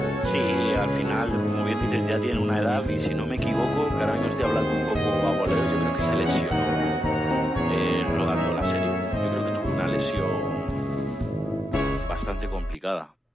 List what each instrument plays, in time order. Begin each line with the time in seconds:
Already playing: tuba C#2, trombone section C#4, flute section F#4, trumpet section A4, woodwind section A4 C#5
0.23 tuba F#2, flute section G#4, trumpet section B4, concert bass drum, snare
0.51 french horn section A3 C#4 F#4
0.76 tuba C#2, concert bass drum, snare
1.03 french horn section A3 C#4 F#4, flute section F#4, trumpet section A4
1.15 snare
1.28 tuba G#2, trombone section G#3, flute section E4, woodwind section G#4 C#5, trumpet section G#4, concert bass drum, snare, crash
1.55 french horn section G#3 C#4 E4
1.81 tuba G#2, woodwind section G#4, concert bass drum
2.07 french horn section G#3 C#4 E4
2.33 tuba G#2, concert bass drum, snare
2.59 french horn section G#3 C4 D#4, woodwind section C5
2.86 tuba D#2, woodwind section C5, concert bass drum, snare
3.13 french horn section G#3 C4 D#4
3.37 tuba C#2, trombone section E4, flute section E4, woodwind section G#4 E5, trumpet section G#4, concert bass drum, snare, crash
3.65 french horn section G#3 C#4 E4
3.90 tuba G#1, trombone section C#4, concert bass drum
4.16 french horn section G#3 C#4 E4, flute section A4, trumpet section C#5, snare
4.42 tuba D#2, trombone section C4, flute section G#4, trumpet section C5, woodwind section F#5, concert bass drum, snare
4.69 french horn section F#3 G#3 D#4
4.95 tuba D#2, trombone section G#3, flute section C5, trumpet section D#5, concert bass drum, snare
5.20 french horn section F#3 G#3 D#4, trombone section C4
5.34 snare
5.46 tuba E2, trombone section C#4, flute section G#4, woodwind section G#4 E5, trumpet section C#5, concert bass drum, snare, crash
5.74 french horn section E3 G#3 C#4
5.98 tuba E2, trombone section E4, concert bass drum
6.24 french horn section E3 G#3 C#4, trombone section C#4, flute section D#5, trumpet section F#5
6.50 tuba D#2, trombone section D#4, woodwind section F#4 C5, flute section D#5, trumpet section F#5, concert bass drum, snare
6.77 french horn section F#3 C4 D#4, trombone section C#4
7.03 tuba D#2, trombone section C4, flute section F#5, trumpet section A#5, concert bass drum, snare
7.29 french horn section F#3 C4 D#4, trombone section C4
7.43 snare
7.53 tuba E2, trombone section C#4, flute section G#4, woodwind section G#4 C#5, trumpet section C#5, concert bass drum, snare, crash
7.81 french horn section G#3 C#4 G#4
8.05 tuba E2, trombone section E4, concert bass drum
8.32 french horn section G#3 C#4 G#4, trombone section D#4, flute section C#5, trumpet section E5, snare
8.57 tuba F#2, trombone section C#4, woodwind section A4 C#5, flute section C#5, concert bass drum, snare
8.61 trumpet section E5
8.86 french horn section A3 C#4 F#4
9.11 tuba G#2, trombone section C4, flute section C5, woodwind section C5 D#5, trumpet section D#5, concert bass drum, snare
9.36 french horn section G#3 C4 D#4, trombone section D#4
9.52 snare
9.61 tuba C#2, trombone section E4, flute section G#4, trumpet section C#5, concert bass drum, snare, crash
9.66 woodwind section G#4 E5
9.91 french horn section G#3 C#4 E4
10.15 tuba G#1, trombone section C#4, concert bass drum
10.43 french horn section G#3 C#4 E4
10.68 tuba C#2, concert bass drum, snare
10.94 french horn section G#3 C#4 E4, trombone section E4
11.21 tuba G#1, trombone section E4, concert bass drum, snare
11.46 french horn section G#3 C#4 E4
11.72 tuba C#2, french horn section G#3 C#4 E4, trombone section G#3 E4, woodwind section G#4 E5, trumpet section C#5, flute section C#5, concert bass drum, snare, crash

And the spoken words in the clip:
Sí, al final, como bien dices, ya tiene una edad y si no me equivoco, que ahora mismo estoy hablando un poco a voleo, yo creo que se lesionó eh, rodando la serie. Yo creo que tuvo una lesión bastante complicada